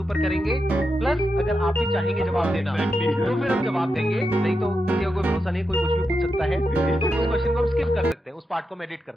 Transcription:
0.10 D#2
0.15 D#4
0.34 D#2
0.45 C#2
0.50 G4
0.69 D#3 G3 C#4 F4
0.79 C2 D#4
1.07 F4
1.14 A#1
1.19 G4
1.40 G#4
1.50 D#2
1.76 A#4
1.86 G2
2.20 F2
2.44 D#3 G3 C#4 F4
2.56 G2
2.78 G#3 C4 F#4 A#4
2.90 G#2 A#4
3.26 A#2 F4
3.48 A#2 G#3 C4 F#4 A#4
3.60 C3 F#4
3.96 A2 G#4
4.21 F#4
4.30 G#2 G#3 C4 F#4 A#4
4.65 F#2
4.88 G#3 C4 F#4 A#4
5.01 D#2
5.23 G#3 C4 F#4 A#4
5.36 F2
5.70 D#2 A#4
6.05 C2
6.10 F4
6.29 C2
6.33 G4
6.41 C#2
6.66 A#4
6.75 D#2 D#3 C#4 F4 G4
7.01 G#4
7.11 C2 A#3 E4 G#4 A#4
7.45 C#2
7.81 D#2
8.04 A#3 E4 G#4

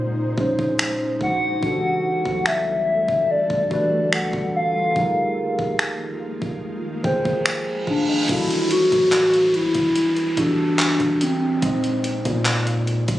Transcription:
Already playing: A#2 C#3 G#3 C#4 D#4 C5
0.36 A#1 A#2 G#3 C#4 D#4 C5, kick
0.59 kick
0.79 finger snap
1.21 A#1 F#5, kick
1.61 E1 D3 E3 G3 A3 D4 F#4 G4 A4, kick
2.25 B1, kick
2.46 E5, finger snap
3.08 E1, kick
3.31 D5
3.50 E1, kick
3.69 E3 D4 F#4 G4 B4 D5, kick
4.13 B1 F#5, finger snap
4.33 E1, kick
4.56 F5
4.95 F1 D#3 F3 G#3 A#3 D#4 F4 G4 G#4 A#4, kick
5.59 F1, kick
5.79 finger snap
6.42 F1, kick
6.62 reverse cymbal
7.03 F1 D#3 F3 G#4 G5, kick
7.07 C5
7.25 kick
7.46 G#5, finger snap
7.87 F1 D4 F5, kick
8.09 C5 D#5
8.28 E1 E3 G3 D4 E4 F#4, kick, closed hi-hat, downlifter
8.32 A4
8.51 closed hi-hat
8.71 F#4, closed hi-hat
8.92 D1, kick, closed hi-hat
9.12 clap, closed hi-hat
9.34 closed hi-hat
9.54 B1 E4, closed hi-hat
9.74 E1, kick, closed hi-hat
9.96 closed hi-hat
10.16 closed hi-hat
10.37 G1 E3 D4 F#4 G4 A4, kick, closed hi-hat
10.79 clap, closed hi-hat
11.00 E1, kick, closed hi-hat
11.21 C4, closed hi-hat
11.61 A#1 A#2 G#3 D#4 C5, kick, closed hi-hat
11.65 D#5
11.84 closed hi-hat
12.04 closed hi-hat
12.25 A#2, kick, closed hi-hat
12.45 clap, closed hi-hat
12.67 closed hi-hat
12.87 closed hi-hat
13.08 A#1, kick, closed hi-hat

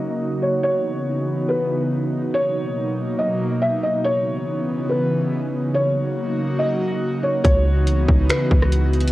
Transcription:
Already playing: C#3 F#3 A#3 D#4 F#4 D#5
0.42 C#5
0.63 C#3 E3 B3 C#5
1.49 B4
2.34 B2 F#3 A#3 C#5
3.19 D#5
3.62 E5
3.83 D#5
4.04 C#3 E3 B3 C#5
4.90 B4
5.74 F#3 A#3 D#4 F#4 C#5
6.59 D#5
7.23 C#5
7.44 C#2 C#3 E3 B3 D#4 F#4 C#5, kick, closed hi-hat
7.87 closed hi-hat
8.08 C#2, kick
8.29 B4, finger snap, closed hi-hat
8.51 C#2, kick
8.62 cross-stick
8.72 closed hi-hat
8.93 closed hi-hat
9.00 closed hi-hat
9.08 closed hi-hat

